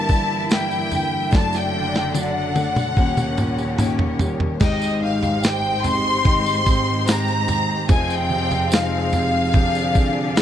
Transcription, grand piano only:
Already playing: G1 G2 D3 A#3 D4
0.10 D4
0.51 A#3
0.92 D3
1.33 F#1 F#2
1.75 D3
2.15 F#3
2.55 A3
2.97 D#1 D#2
3.38 A#2
3.79 D#3
4.20 G3
4.60 G#1 G#2
5.02 D#3
5.42 G4
5.84 C4
6.25 D#3
6.66 C4
7.06 G4
7.47 D#3
7.89 F1 F2
8.30 C3
8.72 G#3
9.13 C4
9.55 C3
9.96 C4
10.37 G#3

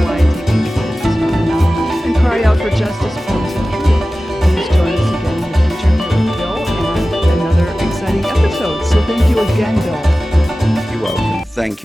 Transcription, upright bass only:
0.18 D2
0.35 muted upright bass stroke
0.47 A2
0.63 muted upright bass stroke
0.76 B2
0.93 muted upright bass stroke
1.03 A1
1.20 muted upright bass stroke
1.31 A1
1.49 muted upright bass stroke
1.59 E2
1.77 muted upright bass stroke
1.87 E2
2.03 E2
2.15 D2
2.43 D2
2.61 muted upright bass stroke
2.72 A2
2.89 muted upright bass stroke
3.01 B2
3.18 muted upright bass stroke
3.29 G1
3.45 muted upright bass stroke
3.56 G1
3.74 muted upright bass stroke
3.84 D2
4.02 muted upright bass stroke
4.13 D2
4.30 C2
4.42 D2
4.70 D2
4.98 A2
5.15 muted upright bass stroke
5.26 B2
5.43 muted upright bass stroke
5.55 D2
5.83 D2
6.11 A2
6.27 muted upright bass stroke
6.39 A2
6.55 A2
6.66 G1
6.83 muted upright bass stroke
6.95 G1
7.11 muted upright bass stroke
7.22 D2
7.51 E2
7.68 muted upright bass stroke
7.80 G1
7.96 muted upright bass stroke
8.07 G1
8.24 muted upright bass stroke
8.35 D2
8.52 muted upright bass stroke
8.63 D2
8.80 D2
8.90 D2
9.20 D2
9.48 A2
9.65 muted upright bass stroke
9.76 B2
9.92 muted upright bass stroke
10.04 D2
10.21 muted upright bass stroke
10.32 D2
10.61 A2
10.77 muted upright bass stroke
10.89 A2
11.06 G#1
11.17 A1
11.34 muted upright bass stroke

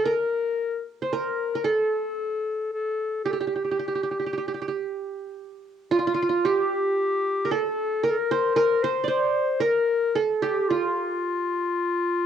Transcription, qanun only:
Already playing: G4 A4
0.05 A#4
1.02 C5
1.13 A#4
1.55 A#4
1.64 A4
3.26 G4
3.33 G4
3.41 G4
3.47 G4
3.56 G4
3.65 G4
3.71 G4
3.79 G4
3.88 G4
3.95 G4
4.03 G4
4.11 G4
4.20 G4
4.26 G4
4.33 G4
4.38 G4
4.48 G4
4.54 G4
4.62 G4
4.68 G4
5.91 F4
5.99 F4
6.07 F4
6.14 F4
6.22 F4
6.29 F4
6.45 G4
7.45 A#4
7.51 A4
8.04 A#4
8.31 C5
8.56 A#4
8.84 C5
9.04 D5
9.08 C5
9.60 A#4
10.15 A4
10.42 G4
10.70 F4

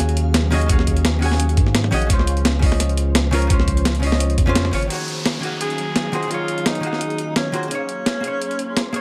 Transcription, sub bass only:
Already playing: D#2
0.70 D#2
1.57 G#2
1.92 A#1
2.10 C#2
3.50 C#2
4.38 F2
4.73 G#1

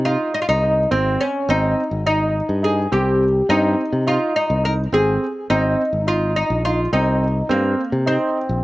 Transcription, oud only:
0.05 F4
0.34 D#4
0.42 F4
0.49 D#4
0.91 C4
1.21 C#4
1.50 D#4
2.07 D#4
2.64 G#4
2.93 G4
3.50 D#4
4.08 F4
4.36 D#4
4.65 A#4
4.94 G#4
5.50 D#4
6.08 F4
6.36 D#4
6.65 F4
6.93 D#4
7.51 A#3
8.07 C4

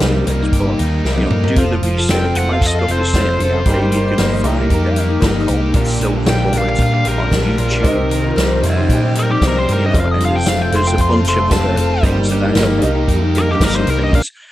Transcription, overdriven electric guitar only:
Already playing: C3 D#4 G4
0.00 G3
0.27 A#3
0.53 G4
0.79 D#4
1.05 G4
1.32 D#4
1.57 F3
1.84 F3
2.10 C4
2.36 F4
2.62 A4
2.87 C4
3.14 F4
3.40 A4
3.66 G3
3.93 G3
4.18 A#3
4.45 D#4
4.70 G4
4.96 A#3
5.22 D#4
5.48 G4
5.74 A#2
6.00 D3
6.27 G3
6.53 D4
6.80 F4
7.04 G3
7.31 D4
7.58 F4
7.85 C3
8.10 D#3
8.36 G3
8.63 C4
8.90 G4
9.17 G3
9.42 C4
9.69 G4
9.94 F2
10.21 F3
10.47 A3
10.73 C4
10.99 F4
11.25 A3
11.50 C4
11.77 F4
12.04 G3
12.30 G3
12.57 A#3
12.83 D#4
13.08 G4
13.34 A#3
13.61 D#4
13.87 G4
14.13 A#2

